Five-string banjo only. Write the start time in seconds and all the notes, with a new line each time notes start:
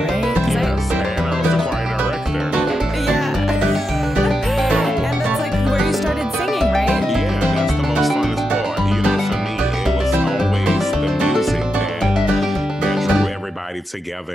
0.09 G3
0.23 E4
0.36 G3
0.50 C4
0.63 E4
0.77 G4
0.90 G3
1.05 G4
1.17 G3
1.32 E4
1.44 G3
1.59 B3
1.72 E4
1.86 G4
1.99 G3
2.13 G4
2.26 A3
2.40 C4
2.53 A3
2.67 D4
2.80 D4
2.94 C4
3.07 D4
3.21 A3
3.34 G3
3.48 D4
3.61 G3
3.75 G4
3.89 G3
4.03 D4
4.16 B3
4.30 D4
4.43 A3
4.57 C#4
4.71 E4
4.85 A3
4.98 C#4
5.12 G4
5.25 C#4
5.39 G4
5.52 G3
5.66 B3
5.80 D4
5.94 G3
6.07 B3
6.21 G4
6.34 B3
6.48 G4
6.61 G3
6.88 G3
7.02 C4
7.15 E4
7.29 G4
7.42 G3
7.56 G4
7.69 A3
7.84 D4
7.96 A3
8.10 D4
8.23 A3
8.37 D4
8.51 D4
8.64 D4
8.77 G3
8.91 B3
9.04 D4
9.18 G3
9.32 B3
9.46 G4
9.59 B3
9.73 G4
9.86 G3
10.00 C4
10.13 G3
10.27 E4
10.40 G4
10.54 C4
10.66 G4
10.80 G3
10.93 A3
11.07 C4
11.20 A3
11.34 D4
11.48 D4
11.61 C4
11.74 D4
11.88 A3
12.02 G3
12.16 D4
12.29 G3
12.42 G4
12.56 G3
12.70 D4
12.83 B3
12.97 D4
13.09 G3 B3
13.13 D4 G4